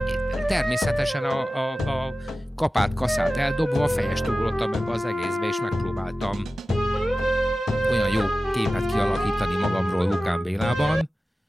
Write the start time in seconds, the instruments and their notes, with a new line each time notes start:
Already playing: upright bass F1, ney C5
0.09 darbuka ka
0.33 ney D#5, riq, darbuka tek, frame drum
0.42 ney D5
0.49 ney D#5
0.58 darbuka ka
0.81 upright bass F1, ney D5, riq, frame drum, darbuka dum
0.95 darbuka ka
1.09 ney C5
1.21 ney B4
1.30 ney C5, riq, darbuka tek, frame drum
1.68 darbuka ka
1.79 upright bass F1, riq, darbuka dum, frame drum
2.04 darbuka ka
2.28 riq, darbuka tek, frame drum
2.53 darbuka ka
2.77 upright bass F1, riq, darbuka dum, frame drum
2.89 darbuka ka
3.05 ney D#5
3.17 ney D5
3.26 ney C5, riq, darbuka tek, frame drum
3.63 ney B4, darbuka ka
3.75 upright bass F1, riq, darbuka dum, frame drum
4.00 ney C5, darbuka ka
4.24 ney G#4, riq, darbuka tek, frame drum
4.50 ney G4, darbuka ka
4.74 upright bass F1, ney F4, riq, frame drum, darbuka dum
4.86 riq, darbuka ka
4.99 darbuka ka
5.23 riq, darbuka tek, frame drum
5.60 riq, darbuka ka
5.71 upright bass F1, riq, darbuka dum, frame drum
5.97 riq, darbuka ka
6.21 riq, darbuka tek, frame drum
6.33 riq
6.46 riq, darbuka ka
6.58 riq
6.69 upright bass F1, violin section G#4, ney G#4, riq, darbuka dum, frame drum
6.94 violin section C5, ney C5, darbuka ka
7.18 riq, darbuka tek, frame drum
7.55 riq, darbuka ka
7.67 upright bass F1, violin section C5, ney C5, riq, darbuka dum, frame drum
7.92 riq, darbuka ka
8.16 violin section G#4, ney G#4, riq, darbuka tek, frame drum
8.44 ney G4
8.65 upright bass F1, violin section F4, ney F4, riq, frame drum, darbuka dum
8.90 ney G4, darbuka ka
9.14 violin section G#4, ney G#4, riq, darbuka tek, frame drum
9.51 riq, darbuka ka
9.63 upright bass F2, riq, frame drum, darbuka dum
9.88 riq, darbuka ka
10.01 ney B4
10.11 ney G#4, riq, darbuka tek, frame drum
10.20 ney G4
10.29 ney G#4
10.61 upright bass F1, violin section C5, ney C5, riq, frame drum, darbuka dum
10.79 violin section D#5
10.86 violin section D5, ney D5, darbuka ka